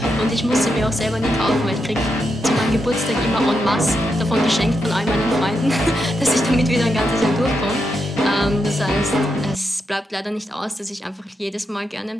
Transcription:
<<
  \new Staff \with { instrumentName = "Overdriven electric guitar" } { \clef bass \time 4/4 \key a \minor \tempo 4 = 126 <d, a, d>8 <d, a,>8 <d, a, d>8 <d, a,>8 <d, a,>8 <d, a, d>8 <d, a,>8 <d, a,>8 | <d, a, d>8 <d, a,>8 <d, a, d>8 <d, a,>8 <g, d g>8 <g, d g>8 <c g c'>8 <c g>8 | <a, e a>8 <a, e>8 <a, e a>8 <a, e>8 <a, e>8 <a, e a>8 <a, e>8 <a, e>8 | <a, e a>8 <a, e>8 <a, e a>8 <a, e>8 <a, e>8 <a, e a>8 <a, e>8 <g, d g>8 |
<g, d g>8 <g, d>8 <g, d g>8 <g, d>8 <g, d>8 <g, d g>8 <g, d>8 <g, d>8 | }
  \new Staff \with { instrumentName = "Overdriven electric guitar" } { \clef bass \time 4/4 \key a \minor <d, a, d>8 <d, a,>8 <d, a, d>8 <d, a,>8 <d, a,>8 <d, a, d>8 <d, a,>8 <d, a,>8 | <d, a, d>8 <d, a,>8 <d, a, d>8 <d, a,>8 <g, d g>8 <g, d g>8 <c g c'>8 <c g>8 | <a, e a>8 <a, e>8 <a, e a>8 <a, e>8 <a, e>8 <a, e a>8 <a, e>8 <a, e>8 | <a, e a>8 <a, e>8 <a, e a>8 <a, e>8 <a, e>8 <a, e a>8 <a, e>8 <g, d g>8 |
<g, d g>8 <g, d>8 <g, d g>8 <g, d>8 <g, d>8 <g, d g>8 <g, d>8 <g, d>8 | }
  \new Staff \with { instrumentName = "Picked electric bass" } { \clef bass \time 4/4 \key a \minor d,,8 d,,8 c,8 d,,8 d,,8 d,,8 d,,8 a,,8 | d,,8 d,,8 c,8 a,,8 g,,8 b,,8 c,8 gis,,8 | a,,8 a,,8 g,,8 a,,8 a,,8 a,,8 a,,8 e,8 | a,,8 a,,8 g,,8 a,,8 a,,8 a,,8 a,,8 g,,8 |
g,,8 g,,8 f,,8 g,,8 g,,8 g,,8 g,,8 d,8 | }
  \new DrumStaff \with { instrumentName = "Drums" } \drummode { \time 4/4 <hho bd>8 hho8 <hho sn>8 <hho bd>8 hho8 <hho bd>8 <hho sn>8 hho8 | <hho bd>8 hho8 <hho sn>8 <hho bd>8 hho8 <hho bd>8 <hho sn>8 sn16 tomfh16 | <hho bd>8 hho8 <hho sn>8 <hho bd>8 hho8 <hho bd>8 <hho sn>8 hho16 sn16 | <hho bd>8 hho8 <hho sn>8 <hho bd>8 hho8 <hho bd>8 <hho sn>8 <hho bd>8 |
hho8 hho8 <hho sn>8 <hho bd>8 hho8 <hho bd>8 <hho sn>8 hho8 | }
>>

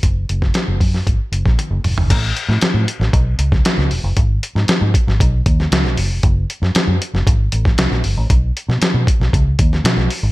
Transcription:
<<
  \new Staff \with { instrumentName = "Fingered electric bass" } { \clef bass \time 4/4 \key a \lydian \tempo 4 = 116 fis,,8 fis,,8 r16 fis,,16 fis,8 gis,,16 r16 fis,,16 ais,,16 r16 fis,,16 e,,16 fis,,16 | a,,8 r16 a,16 r16 a,16 r16 a,,16 b,,8 cis,8 r16 cis,16 e,,16 fis,,16 | gis,,8 r16 gis,16 r16 gis,16 r16 gis,,16 b,,8 dis,8 cis,16 b,,16 fis,,16 eis,,16 | fis,,8 r16 fis,16 r16 fis,16 r16 fis,,16 gis,,8 a,,8 c,16 ais,,16 g,,16 a,,16 |
b,,8 r16 b,16 r16 b,16 r16 b,,16 cis,8 dis,8 b,16 b,,16 r16 gis,,16 | }
  \new DrumStaff \with { instrumentName = "Drums" } \drummode { \time 4/4 <hh bd>8 hh16 <bd sn>16 <hh sn>8 <hho bd>16 sn16 <hh bd>8 hh16 <bd sn>16 <hh tommh>8 <hho toml>16 tomfh16 | <cymc hh bd>8 hh16 sn16 <hh sn>8 hh16 sn16 <hh bd>8 hh16 <bd sn>16 <hh sn>16 sn16 hho8 | <hh bd>8 hh16 sn16 <hh sn>8 <hh bd>16 sn16 <hh bd>8 <hh bd>16 sn16 <hh sn>16 sn16 hho8 | <hh bd>8 hh16 sn16 <hh sn>8 hh16 sn16 <hh bd>8 hh16 <bd sn>16 <hh sn>16 sn16 hho8 |
<hh bd>8 hh16 sn16 <hh sn>8 <hh bd>16 sn16 <hh bd>8 <hh bd>16 sn16 <hh sn>16 sn16 hho8 | }
>>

